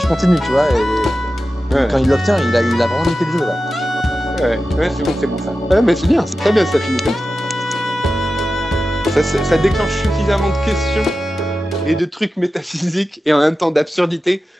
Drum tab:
RD |xxxxxxxxxxxx|xxxxxxxxxxxx|xxxxxxxxxxxx|
SD |---o-----o--|---o-----o-o|---o-----o-o|
BD |o-o--oo-----|o-o--oo-----|o-o--oo-----|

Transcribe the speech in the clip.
je continue, tu vois. Et Ouais. quand il l'obtient, il a, il a vraiment niqué le jeu, là. Ouais, ouais, c'est bon, c'est bon ça. Ouais, mais c'est bien, c'est très bien, ça finit comme ça. Ça, ça. déclenche suffisamment de questions et de trucs métaphysiques et en même temps d'absurdité